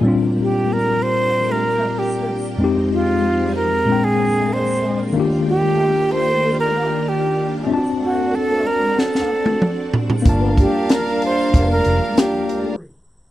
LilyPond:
<<
  \new Staff \with { instrumentName = "Violin section" } { \time 4/4 \key bes \major \tempo 4 = 94 r1 | r1 | r1 | r1 |
<d' bes' f''>1 | }
  \new Staff \with { instrumentName = "Flute" } { \time 4/4 \key bes \major r8 g'8 bes'8 c''8. bes'8. g'8. r16 | r8 f'4 bes'8. aes'8. c''8. r16 | r8 g'4 c''8. bes'8. g'8. r16 | r8 fis'8 a'8 bes'8 a'4. r8 |
r8 g'8 bes'8 c''8. bes'8. g'8. r16 | }
  \new Staff \with { instrumentName = "Tine electric piano" } { \time 4/4 \key bes \major <bes, g c' d' f'>1 | <f, aes c' ees' g'>2 <bes, aes c' d' g''>2 | <ees bes d' f' g'>1 | <c' d' f' fis' a''>1 |
<bes d' f' a''>2. <bes d' f' g'>4 | }
  \new Staff \with { instrumentName = "String machine" } { \time 4/4 \key bes \major <bes d' g'>1 | <f aes c' ees'>2 <aes bes d'>2 | <ees f' g'>1 | <c' fis'>1 |
<g bes' a''>1 | }
  \new Staff \with { instrumentName = "Fingered electric bass" } { \clef bass \time 4/4 \key bes \major r1 | r1 | r1 | r1 |
g,,8. r4 r16 f,,8 f,,16 r4 r16 | }
  \new DrumStaff \with { instrumentName = "Drums" } \drummode { \time 4/4 r4 r4 r4 r4 | r4 r4 r4 r4 | r4 r4 r4 r4 | r4 r4 sn16 sn8 tommh16 toml8 tomfh16 tomfh16 |
<hh bd>8 <hh bd>8 <hh sn>16 sn16 hh8 <hh bd>8 hh8 <hh sn>8 hh8 | }
>>